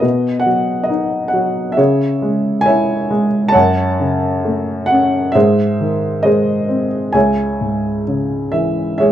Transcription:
Already playing: D#5
0.01 B2 F#4 B4
0.40 F#5
0.46 F#3
0.83 D#5
0.90 D#4
1.28 F#5
1.33 F#3
1.72 E5
1.77 C#3 G#4 C#5
2.22 G#3
2.61 G#5
2.66 E4 C#5 E5
3.10 G#3
3.48 C#5 A5
3.53 F#2 F#5
4.00 C#3
4.44 A3
4.86 F#5
4.91 C#4
5.32 G#2 G#4 C5 E5
5.80 D#3
6.23 G#3 G#4 C5 D#5
6.69 C4
7.13 C#2 C#5 E5 G#5
7.61 G#2
8.07 C#3
8.52 E3 E5
8.98 G#3 G#4 C#5 E5

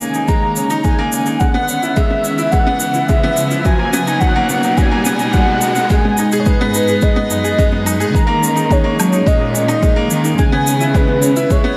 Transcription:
Already playing: D#3 G#3 A#3 C#4 D#4 G#4 D#5 G#5, riser
0.00 C#4, shaker
0.14 D#4, shaker
0.28 G#3 A#5, kick, shaker
0.42 A#3
0.56 C#4, shaker
0.70 D#4, shaker
0.84 G#3 G#5, kick, shaker
0.99 A#3
1.12 C#4, shaker
1.26 D#4, shaker
1.40 C#3 G#3 F#5, kick, shaker
1.54 B3
1.68 C#4, shaker
1.82 E4, shaker
1.96 G#3 E5, kick, shaker
2.06 B4
2.10 B3
2.16 E5
2.24 C#4, shaker
2.38 E4, shaker
2.51 G#3 F#5, kick, shaker
2.67 B3
2.80 C#4, shaker
2.94 E4, shaker
3.08 G#3 E5, kick, shaker
3.23 B3
3.37 C#4, shaker
3.51 E4, shaker
3.65 B2 F#3 G#5, kick, shaker
3.79 A#3
3.93 B3, shaker
4.07 D#4, shaker
4.20 F#3 F#5, kick, shaker
4.36 A#3
4.49 B3, shaker
4.63 D#4 A#4 D#5, shaker
4.77 F#3 G#5, kick, shaker
4.92 A#3
5.05 B3, shaker
5.19 D#4, shaker
5.33 F#3 F#5, kick, shaker
5.48 F#3
5.61 F#4, shaker
5.75 B3, shaker
5.90 G#2 G#3 G#5, kick, shaker
6.04 B3
6.17 D#4 G#4 B4, shaker
6.32 G#4, shaker
6.40 C#5
6.46 G#3 B4, kick, shaker
6.61 B3
6.74 D#4, shaker
6.88 G#4, shaker
7.02 G#3 D#5, kick, shaker
7.16 B3
7.30 F#2 D#4 D#5, shaker
7.44 G#4, shaker
7.58 F#2 G#3, kick, shaker
7.72 B3
7.86 D#4, shaker
8.00 G#4, shaker
8.14 D#3 G#3 A#5, kick, shaker
8.27 A#3
8.42 C#4, shaker
8.49 C#4
8.56 D#4, shaker
8.70 G#3 C#5, kick, shaker
8.84 A#3
8.99 F#3 C#4, low woodblock, shaker
9.13 D#4, shaker
9.26 A#2 G#3 D#5, kick, shaker
9.41 A#3
9.54 C#4 D#5, shaker
9.68 D#4, shaker
9.82 G#3, kick, shaker
9.96 A#3
10.10 D#3 C#4, shaker
10.24 D#4, shaker
10.38 C#3 G#3 G#5, kick, shaker
10.52 B3
10.66 C#4, shaker
10.80 E4, shaker
10.86 E5
10.94 G#3 B4, kick, shaker
11.08 B3
11.22 C#4, shaker
11.33 E4 B4, shaker
11.50 G#3 C#5, kick, shaker
11.64 B3

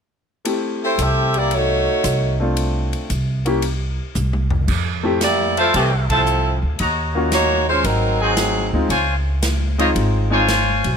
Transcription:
0.45 A3 C4 E4 G4, ride
0.84 A3 E4 G4 C5
0.98 C2 C4 G4 A4 E5, hi-hat pedal, ride
1.34 A#3 E4 G4 D5, ride
1.51 A3 D#4 F#4 C#5, ride
2.04 C2, cross-stick, hi-hat pedal, ride
2.40 A3 C4 D4 F4
2.57 ride
2.93 ride
3.10 C2, hi-hat pedal, ride
3.46 A#3 C#4 E4 G4, ride
3.62 ride
4.15 C2, hi-hat pedal, mid tom
4.33 mid tom
4.50 floor tom
4.68 F2, kick, crash
5.03 A3 C4 E4 G4
5.21 A#3 E4 G4 D5, snare, hi-hat pedal, ride
5.57 A3 E4 F4 C5 E5 A5, ride
5.74 C2 E3 A3 C4 G4, ride
6.09 F3 C4 E4 F4 A4 C5 E5 A5, kick, ride
6.26 hi-hat pedal
6.63 D2
6.79 D#2 F#4 C#5 D#5 A#5, ride
7.15 A#3 C#4 F4 F#4
7.32 A#3 D#4 F#4 C#5, snare, hi-hat pedal, ride
7.69 G#3 C#4 F4 C5
7.84 G#1 F#3 C4 D#4 A#4, ride
8.21 F#3 C4 D#4 F#4 G#4 C5 D#5 G#5
8.37 snare, hi-hat pedal, ride
8.73 D2 G#3 C4 D#4 F4
8.89 C#2 F4 C5 C#5 G#5, ride
9.43 snare, hi-hat pedal, ride
9.78 G#3 C4 D#4 F4 C5 C#5 D#5, ride
9.95 G#1, ride
10.30 G#3 C4 D#4 F4 C5 C#5 G#5
10.48 snare, hi-hat pedal, ride
10.84 B1, ride

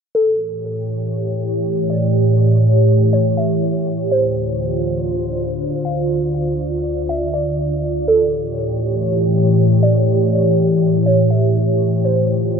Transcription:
0.15 A2 E3 G4 A4 C#5
1.90 D5
3.13 C#5
3.37 E5
4.11 D2 D3 F4 C5
5.85 F5
6.10 D5
7.09 E5
7.34 D5
8.08 A2 E3 G4 A4 C#5
9.83 D5
11.06 C#5
11.30 E5
12.05 D2 D3 F4 C5

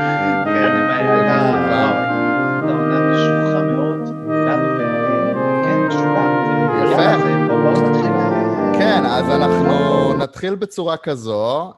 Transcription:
Already playing: D3 D4 F5
0.18 G2
0.44 G#2 D#4 D#5
0.72 G#2
0.98 C3 G#3 G#4 D#5
1.25 C3
1.52 F2 C4 G4 F5
1.80 G#2
2.07 A#2 D4 F4
2.35 C3
2.61 D#3 D#4 G4 D#5
2.90 C4
3.17 A#3
3.44 G3
3.72 C4
3.99 A#3
4.25 D#3 D#4 G4 D#5
4.53 C3 G4
4.79 A#2 A#3 D5
5.08 A#2 C4
5.34 C3 C4 G#4 C5
5.61 D#3 D#4
5.88 D3 D4 F4 A#4
6.16 C3
6.42 D3 A#3
6.68 D3 F4 G#4
6.96 D#3 D#4 G4
7.23 D#3 A#3
7.49 A#2 D3 F4 A#4
8.03 A2 F3 D4 F4
8.31 G4
8.57 G2 A#3 G4
9.10 F2 A3 C4 A4
9.64 F4
9.90 D#2 C5
10.17 D2 F3 F4 A#4

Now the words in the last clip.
כן, הם, הייתה, במכוון. וואו, הייתה עונה קשוחה מאוד, אה, לנו ולהם, כן, משוגע. אה, יפה. אז אה, בואו בואו נתחיל... אה, כן, אז נתחיל אנחנו לחפור נתחיל בצורה כזו.